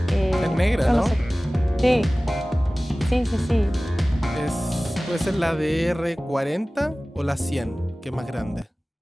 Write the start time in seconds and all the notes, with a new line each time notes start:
Already playing: G#3 C4 D#4 F4
0.08 kick, snare, closed hi-hat
0.21 closed hi-hat, tambourine, high conga, low conga
0.32 A#2 G#3 C4 C#4 F4, open hi-hat
0.46 closed hi-hat, tambourine
0.57 A#1, kick, closed hi-hat
0.70 closed hi-hat, tambourine
0.82 kick, open hi-hat, high conga
0.95 open hi-hat, tambourine, low conga
1.06 kick, snare, closed hi-hat
1.19 A#2, closed hi-hat, tambourine
1.30 F2, open hi-hat
1.43 closed hi-hat, tambourine, high conga
1.54 D#2 F#3 A#3 C#4 F4, kick, closed hi-hat, tambourine
1.68 closed hi-hat, tambourine
1.79 C#2, open hi-hat
1.92 D#2, closed hi-hat, tambourine, low conga
2.03 kick, snare, closed hi-hat, tambourine
2.16 closed hi-hat, tambourine, high conga, low conga
2.27 C#3 G#3 C4 D#4 F4, open hi-hat
2.41 closed hi-hat, tambourine
2.52 kick, closed hi-hat, tambourine
2.65 closed hi-hat, tambourine, low conga
2.76 open hi-hat, high conga
2.89 C#2, closed hi-hat, tambourine
3.01 C#3, kick, snare, closed hi-hat
3.14 closed hi-hat, tambourine
3.25 F2, open hi-hat
3.38 open hi-hat, tambourine, high conga
3.49 F2 G#3 C4 D#4 F4, kick, closed hi-hat, tambourine
3.63 closed hi-hat, tambourine
3.74 D#2, open hi-hat
3.87 F2, closed hi-hat, tambourine
3.99 kick, snare, closed hi-hat, tambourine
4.12 closed hi-hat, tambourine, high conga, low conga
4.22 A#2 G#3 C4 C#4 F4, open hi-hat
4.36 closed hi-hat, tambourine
4.47 A#1, closed hi-hat, tambourine
4.61 closed hi-hat, tambourine
4.72 open hi-hat, high conga
4.85 open hi-hat, tambourine, low conga
4.96 snare, closed hi-hat, tambourine
5.09 closed hi-hat, tambourine
5.21 A#1, open hi-hat
5.34 closed hi-hat, tambourine, high conga
5.44 D#2 F#3 A#3 C#4 F4, closed hi-hat
5.58 closed hi-hat
5.69 C#2, closed hi-hat
5.83 D#2, closed hi-hat
5.94 closed hi-hat
6.07 closed hi-hat
6.17 C#3 G#3 C4 D#4 F4, closed hi-hat
6.32 closed hi-hat
6.43 closed hi-hat
6.56 closed hi-hat
6.67 closed hi-hat
6.80 C#2 C#5, closed hi-hat
6.91 C#3, closed hi-hat
7.05 closed hi-hat
7.15 F2, closed hi-hat
7.29 closed hi-hat
7.39 F2 G#3 C4 D#4 F4, closed hi-hat
7.53 closed hi-hat
7.64 D#2 A#4, closed hi-hat
7.78 F2, closed hi-hat
7.89 closed hi-hat
8.02 closed hi-hat
8.12 A#2 G#3 C4 C#4 F4, closed hi-hat
8.27 closed hi-hat
8.37 A#1, closed hi-hat
8.51 closed hi-hat